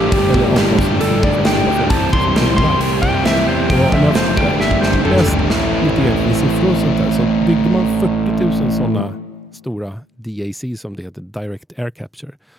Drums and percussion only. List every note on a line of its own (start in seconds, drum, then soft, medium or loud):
0.12 kick loud
0.12 open hi-hat soft
0.34 kick medium
0.56 snare loud
0.56 open hi-hat soft
0.79 kick medium
1.01 open hi-hat soft
1.23 kick medium
1.45 snare medium
1.45 open hi-hat soft
1.90 kick medium
1.90 open hi-hat soft
2.13 kick medium
2.36 snare loud
2.36 open hi-hat soft
2.58 kick medium
2.81 open hi-hat soft
3.03 kick medium
3.25 snare medium
3.25 open hi-hat soft
3.70 kick medium
3.70 open hi-hat soft
3.92 kick medium
4.15 snare loud
4.15 open hi-hat soft
4.37 kick loud
4.61 snare soft
4.71 kick medium
4.83 snare medium
4.93 kick medium
5.05 mid tom medium
5.17 snare medium
5.28 floor tom medium
5.39 floor tom medium
5.50 snare medium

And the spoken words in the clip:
eller avgaserna från ungefär 250 000 bilar. Och om jag, jag läst lite grann kring siffror och sånt där så byggde man 40 000 sådana stora DAC som det heter, Direct Air Capture,